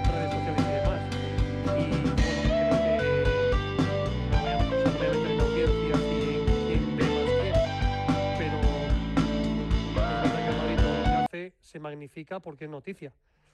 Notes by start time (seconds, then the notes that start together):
Already playing: G5
0.04 G1 G2 D3 G3 B3 D4 G4, kick, ride
0.18 snare
0.31 G1 G3 B3 D4 G4, ride
0.57 G1 G2 D3 G3 B3 D4 G4, snare, ride
0.84 G1, kick, ride
0.97 G3 B3 D4 G4
1.10 G1 G3 B3 D4 G4, ride
1.24 G3 B3 D4 G4
1.37 G1 G3 B3 D4 G4, kick, ride
1.63 G1 G2 D3 G3 B3 D4 G4, snare
1.78 snare
1.90 C#2 G3 B3 D4 G4, snare
2.02 G3 B3 D4 G4, snare
2.15 D2 D3 F#3 B3 D4 A4, kick, crash
2.43 D2 F#3 B3 D4 A4 E5, kick, crash
2.70 D2 D3 F#3 B3 D4 A4, snare, crash
2.99 F#1 B4, crash
3.11 B3 D4 A4
3.24 G1 A3 B3 D4 G4 B4, kick, crash
3.39 A3 B3 D4 G4
3.51 G1 A3 B3 D4 G4, kick, crash
3.78 G1 G2 D3 A3 B3 D4 G4, snare, crash
4.06 B1 A3 B3 D4 G4, crash
4.19 A3 B3 D4 G4
4.32 A1 A2 D3 A3 D4 E4 A4 G5, kick, crash
4.46 F5
4.58 A1 A3 D4 E4 A4 D5, kick, crash
4.72 C5
4.86 A1 A2 D3 A3 D4 E4 A4 D5, snare, crash
5.00 C5
5.12 A1 A#4, crash
5.26 A3 D4 E4 A4
5.39 A1 A3 D4 E4 A4 A#4, kick, crash
5.53 A3 D4 E4 A4
5.66 A1 A3 D4 E4 A4, kick, crash
5.92 A1 A2 D3 A3 D4 E4 A4, snare, crash
6.19 A1 A3 D4 E4 A4, crash
6.33 A3 D4 E4 A4
6.46 D2 D3 F#3 B3 F#4 A4, kick, crash
6.72 D2 F#3 B3 F#4 A4, kick, crash
6.98 D2 D3 F#3 B3 F#4 A4, snare, crash
7.27 F#1 B4, crash
7.39 B3 F#4 A4 D5
7.53 G1 G3 B3 D4 A4 E5, kick, crash
7.67 G3 B3 D4 A4 G5
7.81 G1 G3 B3 D4 A4 G5, kick, crash
8.08 G1 G2 D3 G3 B3 D4 A4, snare, crash
8.34 G1 G3 B3 D4 A4, crash
8.48 G3 B3 D4 A4
8.62 A1 A2 D3 A3 D4 E4 A4, kick, crash
8.89 A1 A3 D4 E4 A4, kick, crash
9.16 A1 A2 D3 A3 D4 E4 A4, snare, crash
9.43 A1, crash
9.57 A3 D4 E4 A4
9.70 A1 A3 D4 E4 A4, kick, crash
9.86 A3 D4 E4 A4
9.96 A1 A3 D4 D5 F5, kick, crash
10.00 E4 A4
10.22 A1 A2 D3 A3 D4 E4 D5 F5, snare, crash
10.26 A4
10.48 A1 A3 A#4 D5, crash
10.53 D4 E4 A4
10.66 A3 D4 E4 A4
10.77 D2 D3 F#3 B3 F#4 A4 B4 D5, kick, crash
11.04 D2 F#3 B3 F#4 A4 F#5, kick, crash